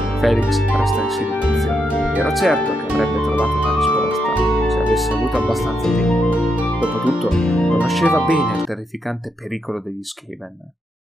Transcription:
0.00 0.89 G1 loud
0.00 0.43 G2 medium
0.00 0.44 D3 medium
0.00 0.43 A#3 medium
0.00 2.86 A#3 medium
0.00 0.44 D4 medium
0.00 0.44 G4 medium
0.00 2.86 G4 medium
0.00 0.42 A4 medium
0.00 0.46 A4 medium
0.21 0.27 A5 medium
0.28 0.31 A5 medium
0.34 0.45 A#5 medium
0.42 0.68 A#3 medium
0.42 0.69 D4 medium
0.42 0.69 G4 medium
0.42 0.67 A#4 medium
0.47 0.68 A4 medium
0.47 0.71 A5 loud
0.68 0.91 A#3 soft
0.68 0.92 D4 soft
0.68 0.92 G4 medium
0.68 0.93 G4 soft
0.68 0.93 A4 soft
0.68 0.81 C6 loud
0.81 1.19 A#5 medium
0.92 1.42 A#3 medium
0.92 1.42 D4 medium
0.92 1.42 G4 medium
0.92 1.17 A4 medium
0.92 1.43 A4 medium
1.17 1.41 A#4 medium
1.17 1.29 A5 medium
1.31 1.65 G5 medium
1.42 2.36 D2 loud
1.42 1.91 G2 medium
1.42 1.91 D3 medium
1.42 1.89 A#3 medium
1.42 1.91 D4 medium
1.42 1.91 G4 medium
1.42 1.90 A4 loud
1.42 1.92 A4 medium
1.69 1.90 F5 medium
1.90 2.39 A#3 medium
1.90 2.41 D4 medium
1.90 2.41 G4 medium
1.90 2.42 A4 medium
1.90 2.15 A#4 medium
1.90 2.16 F5 medium
2.15 2.39 G4 medium
2.19 2.43 G5 loud
2.40 2.65 A#3 medium
2.40 2.65 D4 medium
2.40 2.65 G4 medium
2.40 2.64 A4 medium
2.40 2.75 A5 medium
2.65 2.89 A#3 soft
2.65 2.89 D4 medium
2.65 2.90 G4 soft
2.65 2.89 A4 soft
2.65 2.89 A#4 medium
2.88 3.84 D2 loud
2.88 5.81 D3 medium
2.88 4.37 D3 medium
2.88 5.80 A3 medium
2.88 3.37 A3 loud
2.88 3.40 D4 medium
2.88 5.81 F#4 medium
2.88 3.38 F#4 medium
2.88 3.39 F#4 loud
2.88 3.39 A4 loud
3.18 3.27 C6 medium
3.28 3.40 D6 medium
3.38 3.86 A3 medium
3.38 3.87 D4 medium
3.38 3.87 F#4 medium
3.38 3.62 A4 medium
3.38 3.88 A4 medium
3.38 3.63 C6 loud
3.62 3.87 F#4 medium
3.62 3.75 D#6 loud
3.77 4.10 D6 medium
3.87 4.36 A3 medium
3.87 4.38 D4 medium
3.87 4.37 F#4 medium
3.87 4.10 A4 medium
3.87 4.37 A4 medium
4.11 4.35 A#4 medium
4.11 4.23 C6 medium
4.24 4.59 A#5 loud
4.36 5.30 A1 loud
4.36 4.86 D3 medium
4.36 4.85 A3 medium
4.36 4.87 D4 medium
4.36 4.85 F#4 loud
4.36 4.86 F#4 medium
4.36 4.87 A4 medium
4.61 5.12 A5 medium
4.86 5.11 A3 medium
4.86 5.11 D4 medium
4.86 5.10 F#4 medium
4.86 5.10 A4 medium
4.86 5.09 A4 medium
5.08 5.35 F#4 medium
5.08 5.35 F#4 soft
5.08 5.35 A4 soft
5.08 5.35 A#5 medium
5.13 5.34 D4 soft
5.34 5.57 F#1 medium
5.34 5.59 A3 medium
5.34 5.60 D4 medium
5.34 5.59 F#4 medium
5.34 5.58 A4 medium
5.34 5.59 A4 medium
5.34 5.69 C6 medium
5.59 5.81 A1 medium
5.59 5.83 D4 soft
5.59 5.84 F#4 medium
5.59 5.84 A4 medium
5.59 5.83 A#4 medium
5.82 6.78 A#1 loud
5.82 6.32 A#2 medium
5.82 6.33 D3 medium
5.82 8.65 F3 medium
5.82 6.32 F3 loud
5.82 8.65 A#3 medium
5.82 6.32 A#3 loud
5.82 8.65 D4 medium
5.82 6.33 D4 medium
5.82 6.33 A#4 loud
6.10 6.21 A#5 medium
6.22 6.33 C6 medium
6.32 6.57 F3 medium
6.32 6.58 A#3 medium
6.32 6.57 D4 medium
6.32 6.57 A#4 medium
6.32 6.56 A#4 medium
6.32 6.57 A#5 medium
6.57 6.81 F3 soft
6.57 6.82 A#3 soft
6.57 6.82 D4 soft
6.57 6.82 G4 medium
6.57 6.82 A#4 soft
6.57 6.72 D6 loud
6.73 7.06 C6 medium
6.82 7.07 F3 medium
6.82 7.07 A#3 medium
6.82 7.06 D4 medium
6.82 7.06 A4 medium
6.82 7.05 A#4 medium
7.06 7.31 F3 soft
7.06 7.31 A#3 soft
7.06 7.31 D4 medium
7.06 7.31 A#4 soft
7.06 7.31 A#4 medium
7.31 8.26 F2 loud
7.31 7.80 A#2 medium
7.31 7.81 D3 medium
7.31 7.81 F3 loud
7.31 7.81 A#3 medium
7.31 7.81 D4 loud
7.31 7.81 A#4 loud
7.58 7.68 A#5 medium
7.70 7.81 C6 medium
7.80 8.28 F3 medium
7.80 8.29 A#3 medium
7.80 8.30 D4 medium
7.80 8.05 A#4 medium
7.80 8.30 A#4 medium
7.80 8.06 A#5 medium
8.03 8.29 G4 medium
8.03 8.17 D6 loud
8.17 8.51 C6 medium
8.29 8.54 F3 medium
8.29 8.54 A#3 medium
8.29 8.53 D4 medium
8.29 8.54 A4 medium
8.29 8.52 A#4 medium
8.54 8.65 F3 soft
8.54 8.65 A#3 soft
8.54 8.65 D4 medium
8.54 8.65 A#4 medium

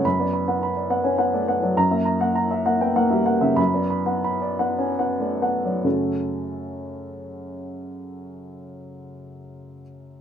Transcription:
0.05 1.72 F#2 soft
0.05 0.28 B5 medium
0.20 0.42 B3 soft
0.20 0.42 D5 soft
0.33 0.56 B5 soft
0.48 0.70 B3 soft
0.48 0.70 F#5 soft
0.63 0.85 B5 soft
0.76 0.98 D5 soft
0.90 1.13 B3 soft
0.90 1.13 F#5 soft
1.04 1.18 C#4 soft
1.04 1.18 G#5 soft
1.18 1.41 B3 soft
1.18 1.41 F#5 soft
1.33 1.47 A3 soft
1.33 1.56 D5 soft
1.48 1.70 B3 soft
1.48 1.70 F#5 soft
1.63 1.76 F#3 soft
1.63 1.76 D5 soft
1.77 3.54 F#2 medium
1.77 1.99 A#5 medium
1.91 2.14 A#3 soft
1.91 2.14 E5 soft
2.05 2.29 A#5 soft
2.21 2.44 A#3 soft
2.21 2.44 F#5 soft
2.35 2.59 A#5 soft
2.51 2.75 E5 soft
2.66 2.90 A#3 soft
2.66 2.90 F#5 soft
2.81 2.96 B3 soft
2.81 2.96 G5 soft
2.96 3.20 A#3 soft
2.96 3.20 F#5 soft
3.10 3.26 G3 soft
3.10 3.35 E5 soft
3.26 3.51 A#3 soft
3.26 3.51 F#5 soft
3.41 3.58 C#3 soft
3.41 3.57 E5 soft
3.56 5.79 F#2 medium
3.56 3.83 B5 medium
3.74 4.01 B3 soft
3.74 4.01 D5 soft
3.90 4.18 B5 soft
4.06 4.35 B3 soft
4.06 4.35 F#5 soft
4.24 4.53 B5 soft
4.42 4.72 D5 soft
4.59 4.91 B3 soft
4.59 4.91 F#5 soft
4.78 4.99 C#4 soft
4.78 4.99 G#5 soft
4.99 5.33 B3 soft
4.99 5.34 F#5 soft
5.20 5.43 A3 soft
5.20 5.56 D5 soft
5.42 5.76 B3 soft
5.42 5.76 F#5 soft
5.65 5.84 F#3 soft
5.65 5.84 D5 soft
5.84 9.81 F#2 soft
5.84 9.81 C#3 soft
5.84 9.81 A3 soft
5.84 9.81 C#4 soft
5.84 9.82 F#4 soft
5.84 9.82 A4 soft

